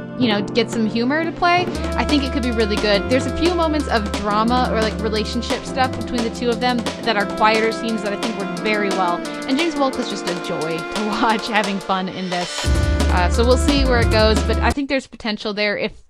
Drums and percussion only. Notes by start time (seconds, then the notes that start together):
0.31 high bongo
0.73 high bongo
1.24 high bongo
1.67 high bongo
1.75 closed hi-hat
1.84 snare
1.92 closed hi-hat
2.09 snare, closed hi-hat
2.18 snare
2.26 closed hi-hat
2.43 closed hi-hat
2.52 closed hi-hat
2.60 closed hi-hat
2.77 snare, closed hi-hat
2.94 closed hi-hat
3.11 closed hi-hat
3.21 snare
3.28 closed hi-hat
3.45 snare, closed hi-hat
3.63 closed hi-hat
3.80 snare, closed hi-hat
3.89 closed hi-hat
3.97 closed hi-hat
4.06 snare
4.14 snare, closed hi-hat
4.31 closed hi-hat
4.48 closed hi-hat
4.57 snare
4.65 closed hi-hat
4.82 snare, closed hi-hat
4.91 snare
4.99 closed hi-hat
5.16 closed hi-hat
5.25 closed hi-hat
5.33 closed hi-hat
5.50 snare, closed hi-hat
5.67 closed hi-hat
5.84 closed hi-hat
5.93 snare
6.01 closed hi-hat
6.18 snare, closed hi-hat
6.35 closed hi-hat
6.52 snare, closed hi-hat
6.61 closed hi-hat
6.69 closed hi-hat
6.79 snare
6.86 snare, closed hi-hat
7.03 closed hi-hat
7.20 closed hi-hat
7.30 snare
7.37 closed hi-hat
7.55 snare, closed hi-hat
7.64 snare
7.72 closed hi-hat
7.89 closed hi-hat
7.98 closed hi-hat
8.06 closed hi-hat
8.23 snare, closed hi-hat
8.40 closed hi-hat
8.57 closed hi-hat
8.66 snare
8.74 closed hi-hat
8.91 snare, closed hi-hat
9.08 closed hi-hat
9.25 snare, closed hi-hat
9.34 closed hi-hat
9.42 closed hi-hat
9.51 snare
9.59 snare, closed hi-hat
9.76 closed hi-hat
9.93 closed hi-hat
10.02 snare
10.10 closed hi-hat
10.27 snare, closed hi-hat
10.37 snare
10.44 closed hi-hat
10.61 closed hi-hat
10.71 closed hi-hat
10.78 closed hi-hat
10.96 snare, closed hi-hat
11.13 closed hi-hat
11.30 closed hi-hat
11.39 snare, closed hi-hat
11.47 closed hi-hat
11.56 closed hi-hat
11.64 snare, closed hi-hat
11.81 closed hi-hat
12.32 snare
12.41 snare
12.58 snare
12.66 kick, closed hi-hat, crash, cabasa
12.75 snare, cabasa
12.83 kick, closed hi-hat, cabasa
13.00 snare, closed hi-hat, cabasa
13.09 snare, cabasa
13.17 closed hi-hat
13.34 closed hi-hat, cabasa
13.43 closed hi-hat
13.51 closed hi-hat
13.60 cabasa
13.68 snare, closed hi-hat, cabasa
13.77 kick, snare
13.85 closed hi-hat
14.02 kick, closed hi-hat, cabasa
14.12 snare, cabasa
14.19 kick, closed hi-hat, cabasa
14.36 snare, closed hi-hat, cabasa
14.46 cabasa
14.53 closed hi-hat